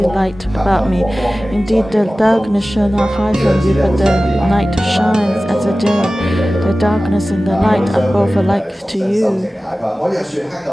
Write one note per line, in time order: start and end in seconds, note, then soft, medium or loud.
0.00 0.40 G1 medium
0.00 0.40 C#4 soft
0.00 0.40 F4 soft
0.00 0.40 C#5 soft
0.09 0.45 F#3 soft
0.44 1.83 G#1 medium
0.44 3.33 G#2 medium
0.82 3.29 C4 soft
1.17 2.60 G#3 soft
1.17 2.24 C5 soft
1.53 2.97 F#4 soft
1.88 3.28 D#3 soft
2.24 2.58 D#2 medium
2.24 3.29 C5 soft
2.61 3.29 C2 medium
2.61 3.29 G#3 soft
2.98 3.29 F#4 soft
2.98 3.34 C5 soft
3.33 4.73 C#2 medium
3.33 4.05 C#3 medium
3.33 4.84 D#4 medium
3.33 4.84 F4 medium
3.33 4.01 C#5 medium
3.69 4.73 G#3 medium
3.69 4.84 C#4 medium
4.05 4.41 D#3 medium
4.05 4.77 F5 medium
4.42 4.77 F3 medium
4.77 6.15 F#2 medium
4.77 6.15 F#3 medium
4.77 5.47 A#3 medium
4.77 5.13 A#3 soft
4.77 5.49 G#4 medium
4.77 5.84 A#4 medium
4.77 5.10 F#5 loud
5.13 6.19 A#3 medium
5.13 5.80 D#5 medium
5.48 5.82 A#3 medium
5.48 6.26 C#4 medium
5.48 6.20 G#4 medium
5.48 6.16 G#4 medium
5.84 6.26 A#3 medium
5.84 8.54 A#4 medium
5.84 6.02 C#5 medium
6.04 7.41 D5 medium
6.19 7.57 F2 medium
6.19 7.57 F3 medium
6.19 7.61 F3 medium
6.19 6.54 A#3 medium
6.19 6.89 D4 medium
6.19 7.69 F4 medium
6.54 7.62 A#3 medium
6.54 7.68 D4 medium
6.90 7.25 D4 medium
7.26 7.57 D4 medium
7.61 8.54 G2 medium
7.61 8.54 G3 medium
7.61 7.95 A#3 medium
7.61 8.33 D#4 medium
7.61 8.32 D#4 medium
7.61 8.54 G4 medium
7.97 8.54 A#3 medium
8.32 8.54 A#3 medium
8.32 8.54 D#4 medium
8.32 8.54 G4 medium